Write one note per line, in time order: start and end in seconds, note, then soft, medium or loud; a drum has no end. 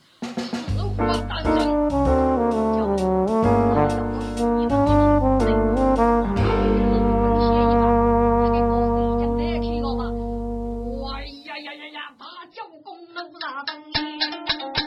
0.22 snare medium
0.37 snare medium
0.53 snare medium
0.68 1.86 G1 medium
0.68 kick soft
0.68 open hi-hat soft
0.99 1.12 A#3 medium
0.99 1.13 D4 medium
0.99 1.13 F4 medium
0.99 1.13 A4 medium
1.14 closed hi-hat medium
1.44 1.58 A#3 medium
1.44 1.58 D4 medium
1.44 1.63 D#4 medium
1.44 1.59 F4 medium
1.44 1.59 A4 medium
1.44 kick soft
1.44 open hi-hat soft
1.59 1.91 D4 medium
1.59 closed hi-hat soft
1.90 2.04 C2 medium
1.90 2.08 C#4 medium
1.90 open hi-hat soft
2.05 3.23 D2 medium
2.05 3.34 C4 soft
2.05 2.39 C4 medium
2.05 3.34 D4 soft
2.05 3.34 F#4 soft
2.05 3.35 A4 medium
2.05 kick soft
2.05 open hi-hat soft
2.37 2.55 A#3 medium
2.51 2.86 A3 medium
2.51 open hi-hat soft
2.85 3.01 G3 medium
2.98 3.30 F#3 medium
2.98 closed hi-hat medium
3.27 3.45 A3 medium
3.27 muted upright bass stroke soft
3.27 open hi-hat soft
3.43 4.65 G1 medium
3.43 3.70 A3 medium
3.43 3.74 A#3 loud
3.43 3.71 C#4 medium
3.43 3.71 E4 soft
3.43 3.71 G#4 medium
3.43 kick soft
3.43 open hi-hat soft
3.74 3.84 D3 medium
3.74 4.76 A#3 medium
3.74 4.76 D4 medium
3.74 4.77 F4 soft
3.74 4.77 A4 medium
3.89 closed hi-hat medium
4.21 open hi-hat soft
4.37 4.68 A#3 medium
4.37 closed hi-hat medium
4.69 4.85 G#1 medium
4.69 4.88 C#4 medium
4.69 open hi-hat soft
4.86 6.32 G1 medium
4.86 5.20 D4 loud
4.86 kick soft
4.86 open hi-hat soft
5.21 5.43 C4 medium
5.39 5.78 A3 medium
5.39 6.28 A#3 medium
5.39 6.28 D4 medium
5.39 6.28 F4 medium
5.39 6.29 A4 medium
5.39 closed hi-hat medium
5.76 5.95 C4 loud
5.76 open hi-hat soft
5.96 6.21 A#3 medium
5.96 open hi-hat soft
6.25 11.15 G2 medium
6.30 11.21 G3 medium
6.36 11.23 G1 medium
6.36 11.27 A#3 medium
6.36 11.23 A#3 medium
6.36 kick medium
6.36 crash medium
6.43 11.34 F4 medium
6.49 11.40 A4 medium